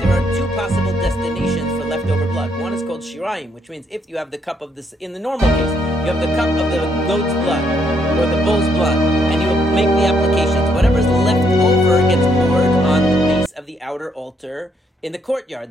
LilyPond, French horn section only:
\new Staff \with { instrumentName = "French horn section" } { \time 12/8 \key dis \phrygian \tempo 4. = 89 r1. | r1. | ais4. dis'4. ais4. cis'4. | dis'4. dis'4. g'2~ g'8 r8 |
b4. fis'4. b4. dis'4. | }